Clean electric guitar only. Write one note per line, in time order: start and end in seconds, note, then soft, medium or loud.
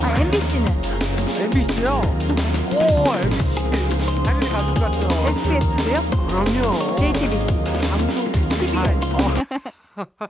3.57 3.88 G#4 medium
4.08 4.41 C5 loud
4.42 4.58 C5 loud
4.59 4.75 G#4 medium
4.76 5.08 G#4 medium
5.10 5.27 B4 loud
5.27 5.91 A#4 loud
6.12 6.80 C5 loud
6.80 7.12 C#5 loud
7.15 7.79 D#5 loud
9.02 9.40 F4 medium